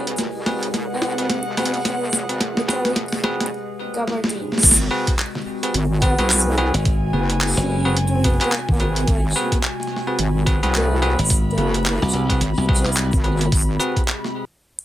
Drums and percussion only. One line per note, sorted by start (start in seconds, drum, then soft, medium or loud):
0.07 closed hi-hat medium
0.18 snare medium
0.18 closed hi-hat medium
0.46 snare medium
0.46 closed hi-hat soft
0.63 closed hi-hat medium
0.74 snare medium
0.74 closed hi-hat medium
1.02 snare medium
1.18 closed hi-hat medium
1.30 snare medium
1.30 closed hi-hat medium
1.57 snare medium
1.57 closed hi-hat medium
1.65 closed hi-hat medium
1.74 closed hi-hat medium
1.85 snare medium
1.85 closed hi-hat medium
2.13 snare medium
2.13 closed hi-hat soft
2.29 closed hi-hat medium
2.41 snare medium
2.41 closed hi-hat medium
2.57 snare medium
2.69 snare loud
2.69 closed hi-hat soft
2.85 snare medium
2.85 closed hi-hat medium
2.96 snare loud
2.96 closed hi-hat medium
3.12 snare medium
3.24 snare loud
3.40 snare medium
3.40 closed hi-hat medium
4.07 snare medium
4.24 snare medium
4.52 snare soft
4.58 snare soft
4.63 kick loud
4.63 snare medium
4.63 closed hi-hat medium
4.63 crash loud
4.71 snare medium
5.07 kick medium
5.07 closed hi-hat medium
5.19 clap loud
5.19 closed hi-hat medium
5.35 snare soft
5.63 closed hi-hat medium
5.74 closed hi-hat medium
6.02 kick loud
6.02 closed hi-hat medium
6.18 closed hi-hat medium
6.30 clap loud
6.30 closed hi-hat medium
6.58 closed hi-hat soft
6.74 closed hi-hat medium
6.85 kick loud
6.85 closed hi-hat medium
7.30 closed hi-hat medium
7.41 clap loud
7.41 closed hi-hat medium
7.57 snare soft
7.97 closed hi-hat medium
8.24 kick loud
8.24 closed hi-hat medium
8.41 clap soft
8.41 closed hi-hat medium
8.52 clap loud
8.52 closed hi-hat medium
8.69 kick loud
8.80 closed hi-hat soft
8.96 closed hi-hat medium
9.07 kick loud
9.07 closed hi-hat medium
9.52 kick medium
9.52 closed hi-hat medium
9.63 clap loud
9.63 closed hi-hat medium
9.80 snare soft
9.87 snare soft
9.96 snare soft
10.19 closed hi-hat medium
10.47 kick loud
10.47 closed hi-hat medium
10.63 closed hi-hat medium
10.75 clap loud
10.75 closed hi-hat medium
11.02 closed hi-hat soft
11.19 closed hi-hat medium
11.30 kick loud
11.30 closed hi-hat medium
11.58 closed hi-hat soft
11.74 closed hi-hat medium
11.86 clap loud
11.86 closed hi-hat medium
12.02 snare soft
12.13 closed hi-hat soft
12.30 kick medium
12.30 closed hi-hat medium
12.41 closed hi-hat medium
12.69 kick loud
12.85 clap soft
12.97 clap loud
12.97 closed hi-hat medium
13.13 kick loud
13.24 closed hi-hat soft
13.41 closed hi-hat medium
13.52 kick loud
13.52 closed hi-hat medium
13.80 shaker medium
13.96 kick medium
13.96 closed hi-hat soft
14.08 clap loud
14.08 closed hi-hat medium
14.24 snare soft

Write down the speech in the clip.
it. Um, and has metallic gabardines. Uh, so he during the whole collection, the the whole collection, he just used